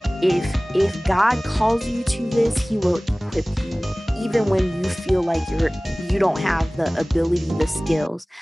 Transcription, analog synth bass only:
X:1
M:4/4
L:1/16
Q:"Swing 16ths" 1/4=119
K:Ab
V:1 name="Analog synth bass" clef=bass
z3 A,,, z2 F,, z A,,, z E,, A,,,2 z E,,, z | z3 A,,, z2 F,, z A,, A,, A,,, A,,, z A,,, A,,, z | z3 A,,, z2 F,, z A,,, z E,, A,,,2 z E,,, z | z3 A,,, z2 F,, z E,,3 A,, A,,,2 z2 |]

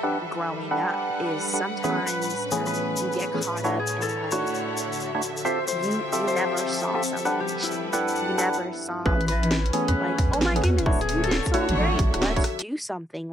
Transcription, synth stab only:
X:1
M:4/4
L:1/16
Q:"Swing 16ths" 1/4=133
K:A
V:1 name="Synth stab"
[D=GABf] z4 z [DGABf]6- [DGABf] [DGABf] z2 | [E,A,B,CG] z4 z [E,A,B,CG]6- [E,A,B,CG] [E,A,B,CG] z2 | [A,DEFc] z4 z [A,DEFc]6- [A,DEFc] [A,DEFc] z2 | [=C=F=GAe] z4 z [CFGAe]6- [CFGAe] [CFGAe] z2 |
[D=GABf] z4 z [DGABf]4 [DGABf]2 z4 | [E,A,B,CG] z4 z [E,A,B,CG]6- [E,A,B,CG] [E,A,B,CG] z2 | [A,DEFc] z4 z [A,DEFc]6- [A,DEFc] [A,DEFc] z2 |]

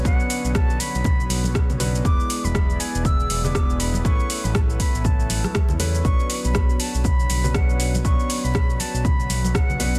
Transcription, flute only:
X:1
M:4/4
L:1/16
Q:"Swing 16ths" 1/4=120
K:Bm
V:1 name="Flute"
f4 a2 b6 z4 | d'3 b3 ^g2 e'3 d'3 b2 | c'3 b a2 b2 a6 z2 | c'3 b3 a2 b4 f3 z |
c'3 b3 a2 b4 f3 z |]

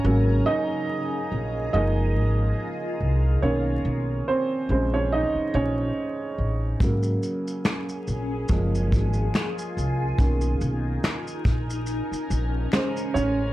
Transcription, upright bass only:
X:1
M:4/4
L:1/16
Q:"Swing 16ths" 1/4=71
K:Bbm
V:1 name="Upright bass" clef=bass
A,,,2 z4 B,,,2 G,,,2 A,,,2 z2 C,,2 | =B,,,2 B,,,2 z2 _B,,,3 z B,,,2 z2 =A,,,2 | A,,,2 z4 B,,,2 G,,,2 A,,,2 z2 C,,2 | =B,,,2 B,,,2 z2 _B,,,3 z B,,,2 z2 =A,,,2 |]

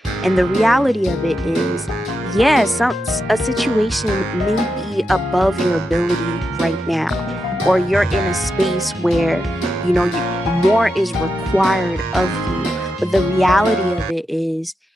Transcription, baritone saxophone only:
X:1
M:4/4
L:1/8
Q:"Swing" 1/4=119
K:Ab
V:1 name="Baritone saxophone" clef=bass
A,, z4 z F,, A,, | B,, z4 z G,, B,, | A,, z4 z F,, A,, | B,, z4 z G,, B,, |
A,, z4 z F,, A,, | B,, z4 z G,, B,, | A,, z4 z F,, A,, |]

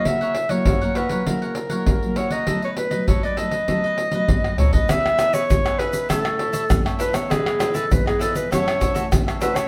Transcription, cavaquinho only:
X:1
M:4/4
L:1/16
Q:1/4=99
K:E
V:1 name="Cavaquinho"
[E^Acf] [Acf] z [Acf] [EAcf] [Acf] [EAcf] [Acf] [EAcf] [Acf] z [Acf]3 [EAcf] [Acf] | [ABd] [Bd] z [Bd] [ABd] [Bd] [ABd] [Bd] [ABd] [Bd] z [Bd]3 [ABd] [Bd] | [DGBe]2 [DGBe] [DGBe] z [GBe] [DGBe]2 [EAce] [Ace] [EAce] [EAce] z [Ace] [EAce] [Ace] | [EGBd]2 [EGBd] [EGBd] z [GBd] [EGBd]2 [FAce] [Ace] [FAce] [FAce] z [Ace] [FAce] [Ace] |]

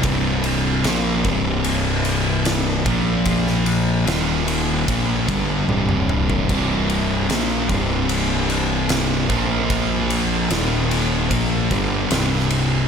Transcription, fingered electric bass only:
X:1
M:4/4
L:1/8
Q:1/4=75
K:Cm
V:1 name="Fingered electric bass" clef=bass
C,,,2 B,,, C,,,4 B,,,- | B,,,2 E,,,2 B,,, G,,, C,,,2 | C,,,2 B,,, C,,,4 B,,,- | B,,,2 E,,,2 B,,, G,,, C,,,2 |]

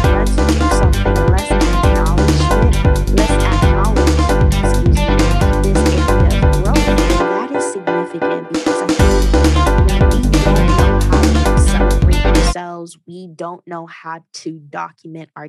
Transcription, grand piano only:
X:1
M:4/4
L:1/16
Q:1/4=134
K:Gmix
V:1 name="Grand piano"
[DFGB] z2 [DFGB] z2 [DFGB] z2 [DFGB] [DFGB] z2 [DFGB] z2 | [DFGB] z2 [DFGB] z2 [DFGB] z2 [DFGB] z3 [DFGB] z2 | [DFGB] z2 [DFGB] z2 [DFGB] z2 [DFGB] z3 [DFGB] z2 | [DFGB] z2 [DFGB] z2 [DFGB] z2 [DFGB] z3 [DFGB] z2 |
[DFGB] z2 [DFGB] z2 [DFGB] z2 [DFGB] z3 [DFGB] z2 | [DFGB] z2 [DFGB] z2 [DFGB] z2 [DFGB] z3 [DFGB] z2 | [DFGB] z2 [DFGB] z2 [DFGB] z2 [DFGB] z3 [DFGB] z2 |]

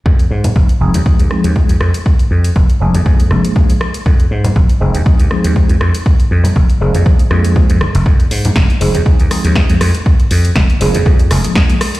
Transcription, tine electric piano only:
X:1
M:4/4
L:1/8
Q:"Swing 16ths" 1/4=120
K:Fdor
V:1 name="Tine electric piano"
z3 [F,A,CEA] [F,A,CEA] [F,A,CEA] [F,A,CEA] z | z3 [F,A,B,DA] [F,A,B,DA] [F,A,B,DA] [F,A,B,DA] z | z3 [F,A,CEA] [F,A,CEA] [F,A,CEA] [F,A,CEA] z | z3 [F,A,B,DA] [F,A,B,DA] [F,A,B,DA] [F,A,B,DA] z |
z3 [F,A,CEA] [F,A,CEA] [F,A,CEA] [F,A,CEA] z | z3 [F,A,B,DA] [F,A,B,DA] [F,A,B,DA] [F,A,B,DA] z |]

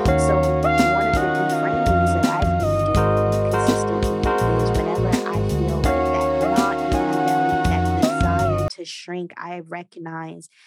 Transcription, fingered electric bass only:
X:1
M:4/4
L:1/16
Q:"Swing 16ths" 1/4=83
K:Ebdor
V:1 name="Fingered electric bass" clef=bass
E,,6- E,, z3 F,,2 z F,, =G,,,2 | A,,,6- A,,, z B,,,2 z B,,, z A,,, =D,,2 | E,,6- E,, z3 F,,2 z F,, =G,,,2 |]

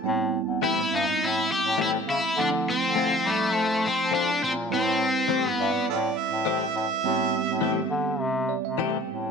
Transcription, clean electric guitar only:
X:1
M:4/4
L:1/8
Q:1/4=103
K:Am
V:1 name="Clean electric guitar"
z2 [E,A,CG] z3 [E,A,CG] z | z2 [A,CF] z3 [A,CF] z | z2 [E,A,CG] z3 [E,A,CG] z | z2 [E,A,CG] z3 [E,A,CG] z |]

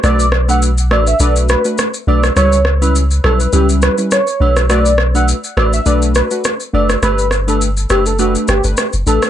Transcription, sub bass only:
X:1
M:4/4
L:1/16
Q:"Swing 16ths" 1/4=103
K:Bm
V:1 name="Sub bass" clef=bass
B,,,6 A,,,2 B,,,3 z3 B,,,2 | C,,6 B,,,2 C,,3 z3 B,,,2- | B,,,6 A,,,2 B,,,3 z3 F,,,2 | G,,,6 F,,,4 G,,, G,,, z F,,, A,,, z |]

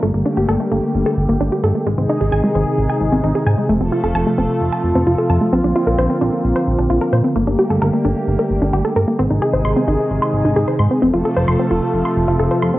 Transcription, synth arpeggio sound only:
X:1
M:4/4
L:1/16
Q:1/4=131
K:Gm
V:1 name="Synth arpeggio sound"
A, B, D G A A, B, z2 A z B, D G A A, | _A, C E _A _a A, C z2 a z C E A a A, | A, C F A a A, C z2 a z C F A a A, | C D F B c C D z2 c z D F B c C |
B, D G A B B, D z2 B z D G A B B, | C E _A c c' C E z2 c' z E A c c' C | C F A c c' C F z2 c' z F A c c' C |]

